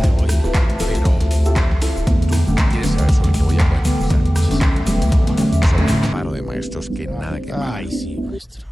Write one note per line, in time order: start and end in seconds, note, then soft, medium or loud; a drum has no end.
0.00 0.40 D2 loud
0.00 0.40 C4 medium
0.00 0.40 E4 medium
0.00 0.41 F4 medium
0.00 0.41 G4 medium
0.00 0.41 A4 loud
0.00 2.03 C5 medium
0.00 2.03 E5 medium
0.00 2.05 A5 medium
0.00 kick loud
0.00 closed hi-hat medium
0.00 ride medium
0.00 shaker soft
0.19 closed hi-hat soft
0.29 cross-stick medium
0.29 open hi-hat loud
0.29 ride medium
0.29 shaker loud
0.44 0.53 D1 medium
0.44 0.69 C4 medium
0.44 0.69 E4 medium
0.44 0.69 F4 medium
0.44 0.69 G4 medium
0.44 0.70 B4 loud
0.44 snare soft
0.44 shaker soft
0.54 kick loud
0.54 snare loud
0.54 clap loud
0.54 closed hi-hat medium
0.54 ride medium
0.54 shaker soft
0.69 closed hi-hat soft
0.69 high conga medium
0.79 0.97 D1 medium
0.79 1.17 C4 medium
0.79 1.17 E4 medium
0.79 1.17 F4 medium
0.79 1.17 G4 medium
0.79 1.17 A4 loud
0.79 open hi-hat loud
0.79 ride medium
0.79 low conga medium
0.79 shaker medium
0.94 1.04 C2 medium
0.94 closed hi-hat medium
0.94 high conga medium
0.94 shaker soft
1.05 kick loud
1.05 closed hi-hat medium
1.05 ride medium
1.05 shaker soft
1.20 1.73 D2 medium
1.20 1.42 C4 medium
1.20 1.42 E4 medium
1.20 1.42 F4 medium
1.20 1.42 G4 medium
1.20 1.42 A4 medium
1.20 snare medium
1.20 closed hi-hat medium
1.20 high conga medium
1.31 open hi-hat loud
1.31 ride medium
1.31 shaker medium
1.45 1.60 C4 loud
1.45 1.60 E4 medium
1.45 1.60 F4 medium
1.45 1.60 G4 medium
1.45 1.60 A4 loud
1.45 closed hi-hat soft
1.45 shaker medium
1.56 kick loud
1.56 snare loud
1.56 clap loud
1.56 closed hi-hat medium
1.56 ride medium
1.56 shaker soft
1.71 1.90 C2 medium
1.71 ride soft
1.71 low conga medium
1.81 2.04 C4 medium
1.81 2.04 E4 medium
1.81 2.05 F4 medium
1.81 2.05 G4 medium
1.81 2.05 A4 medium
1.81 snare soft
1.81 open hi-hat loud
1.81 ride medium
1.81 shaker medium
1.97 2.05 D1 medium
1.97 shaker medium
2.07 2.44 E2 loud
2.07 2.44 D3 loud
2.07 2.44 F#3 medium
2.07 2.44 G3 medium
2.07 2.44 A3 medium
2.07 2.44 B3 loud
2.07 6.10 A4 medium
2.07 4.08 F#5 medium
2.07 6.10 G5 medium
2.07 6.10 D6 medium
2.07 kick loud
2.07 closed hi-hat medium
2.07 ride medium
2.07 shaker soft
2.22 closed hi-hat soft
2.32 cross-stick medium
2.32 snare soft
2.32 open hi-hat loud
2.32 ride medium
2.32 shaker loud
2.47 2.56 E1 medium
2.47 2.73 D3 medium
2.47 2.73 F#3 medium
2.47 2.73 G3 medium
2.47 2.73 A3 medium
2.47 2.73 C#4 loud
2.47 shaker soft
2.58 kick loud
2.58 snare loud
2.58 clap loud
2.58 closed hi-hat medium
2.58 ride medium
2.58 shaker soft
2.73 closed hi-hat soft
2.73 ride soft
2.73 high conga medium
2.82 3.00 E1 medium
2.82 3.20 D3 medium
2.82 3.20 F#3 medium
2.82 3.20 G3 medium
2.82 3.20 A3 medium
2.82 3.20 B3 loud
2.82 open hi-hat loud
2.82 ride medium
2.82 low conga medium
2.82 shaker medium
2.98 3.07 D2 medium
2.98 closed hi-hat medium
2.98 high conga medium
2.98 shaker soft
3.09 kick loud
3.09 closed hi-hat medium
3.09 ride medium
3.09 shaker soft
3.23 3.76 E2 medium
3.23 3.45 D3 medium
3.23 3.46 F#3 medium
3.23 3.46 G3 medium
3.23 3.46 A3 medium
3.23 3.46 B3 medium
3.23 snare soft
3.23 closed hi-hat medium
3.34 kick medium
3.34 open hi-hat loud
3.34 ride medium
3.34 high conga medium
3.34 shaker medium
3.49 3.63 D3 loud
3.49 3.63 F#3 medium
3.49 3.63 G3 medium
3.49 3.63 A3 medium
3.49 3.63 B3 loud
3.49 closed hi-hat soft
3.49 ride soft
3.49 shaker soft
3.59 kick loud
3.59 snare loud
3.59 clap loud
3.59 closed hi-hat medium
3.59 ride medium
3.59 shaker soft
3.75 3.93 D2 medium
3.75 snare medium
3.85 4.08 D3 medium
3.85 4.08 F#3 medium
3.85 4.08 G3 medium
3.85 4.08 A3 medium
3.85 4.08 B3 medium
3.85 open hi-hat loud
3.85 ride medium
3.85 shaker medium
4.00 4.09 E1 medium
4.00 high conga medium
4.00 shaker medium
4.10 4.47 E2 loud
4.10 4.47 D3 medium
4.10 4.47 F#3 medium
4.10 4.47 G3 medium
4.10 4.47 A3 medium
4.10 4.47 B3 loud
4.10 6.12 E5 medium
4.10 kick loud
4.10 closed hi-hat medium
4.10 ride medium
4.10 shaker soft
4.25 closed hi-hat soft
4.36 cross-stick medium
4.36 open hi-hat loud
4.36 ride medium
4.36 shaker medium
4.51 4.60 E1 medium
4.51 4.76 D3 medium
4.51 4.76 F#3 medium
4.51 4.76 G3 medium
4.51 4.76 A3 medium
4.51 4.76 C#4 loud
4.51 snare soft
4.51 closed hi-hat soft
4.51 shaker soft
4.61 kick loud
4.61 snare loud
4.61 clap loud
4.61 closed hi-hat medium
4.61 ride medium
4.61 shaker soft
4.76 closed hi-hat soft
4.76 high conga medium
4.86 5.03 E1 medium
4.86 5.23 D3 medium
4.86 5.24 F#3 medium
4.86 5.24 G3 medium
4.86 5.24 A3 medium
4.86 5.24 B3 loud
4.86 open hi-hat loud
4.86 ride medium
4.86 low conga medium
4.86 shaker medium
5.02 5.10 D2 medium
5.02 closed hi-hat medium
5.02 high conga medium
5.02 shaker medium
5.12 kick loud
5.12 closed hi-hat medium
5.12 ride medium
5.12 shaker soft
5.27 5.35 D3 medium
5.27 5.35 F#3 medium
5.27 5.35 G3 medium
5.27 5.36 A3 medium
5.27 5.36 B3 medium
5.27 snare medium
5.27 closed hi-hat medium
5.27 high conga medium
5.37 5.74 D3 loud
5.37 5.74 F#3 medium
5.37 5.74 G3 medium
5.37 5.75 A3 medium
5.37 5.75 C#4 loud
5.37 open hi-hat loud
5.37 ride medium
5.37 shaker medium
5.53 5.86 E2 medium
5.53 closed hi-hat soft
5.53 shaker medium
5.63 kick loud
5.63 snare loud
5.63 clap loud
5.63 closed hi-hat medium
5.63 ride medium
5.63 shaker soft
5.78 6.11 D3 loud
5.78 6.11 F#3 medium
5.78 6.11 G3 medium
5.78 6.11 A3 medium
5.78 6.12 C#4 loud
5.78 closed hi-hat soft
5.78 ride soft
5.78 low conga medium
5.88 6.10 A2 loud
5.88 snare soft
5.88 snare medium
5.88 open hi-hat loud
5.88 ride medium
5.88 shaker loud
6.03 snare loud
6.03 snare medium
6.03 closed hi-hat soft
6.03 ride medium
6.03 shaker soft
6.14 6.51 G3 medium
6.14 8.39 A3 medium
6.14 6.51 B3 medium
6.14 6.51 C4 medium
6.14 6.51 D4 medium
6.14 8.39 E4 medium
6.14 6.51 E4 loud
6.14 6.34 G4 medium
6.14 8.39 G4 medium
6.14 8.39 B4 medium
6.14 8.39 D5 medium
6.14 ride medium
6.39 6.68 B4 medium
6.39 cross-stick medium
6.39 snare soft
6.39 ride medium
6.54 6.79 G3 medium
6.54 6.79 B3 medium
6.54 6.80 C4 medium
6.54 6.80 D4 medium
6.54 6.80 G4 medium
6.65 ride medium
6.80 ride soft
6.90 7.27 G3 medium
6.90 7.27 B3 medium
6.90 7.27 C4 medium
6.90 7.27 D4 medium
6.90 7.27 E4 loud
6.90 ride medium
7.05 7.23 C5 medium
7.15 ride medium
7.30 7.52 G3 medium
7.30 7.52 B3 medium
7.30 7.52 C4 medium
7.30 7.52 D4 medium
7.30 7.53 E4 medium
7.30 7.58 C5 medium
7.30 snare soft
7.41 ride medium
7.56 7.70 G3 medium
7.56 7.70 B3 medium
7.56 7.70 C4 medium
7.56 7.70 D4 medium
7.56 7.70 E4 loud
7.56 ride soft
7.66 ride medium
7.81 snare medium
7.91 8.15 G3 medium
7.91 8.15 B3 medium
7.91 8.15 C4 medium
7.91 8.15 D4 medium
7.91 8.15 E4 medium
7.91 ride medium
8.17 8.39 G3 medium
8.17 8.39 B3 medium
8.17 8.39 C4 medium
8.17 8.39 D4 medium
8.17 8.39 E4 loud
8.17 ride medium
8.32 8.39 G4 medium